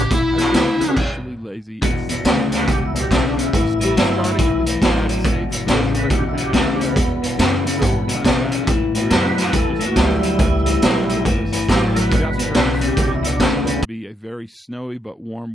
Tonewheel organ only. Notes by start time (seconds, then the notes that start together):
0.37 G#4 B4
0.45 D4 F#4 G#4 B4
0.80 G#4 B4
0.88 D4 F#4 G#4 B4
2.57 B4
2.72 G4
2.85 E4
3.00 G4
3.14 E4
3.27 D4
3.42 E4
5.98 B4
6.14 G4
6.29 E4
6.44 G4
6.58 E4
6.73 D4
6.86 B3
9.10 A#4
9.15 B4
9.58 A4
9.72 A4
9.86 F#4
9.99 G3 E4
11.72 G4
11.86 A4
11.96 A#4
12.01 B4
12.87 G4
12.99 G4
13.15 E4
13.28 D4
13.41 D3 B3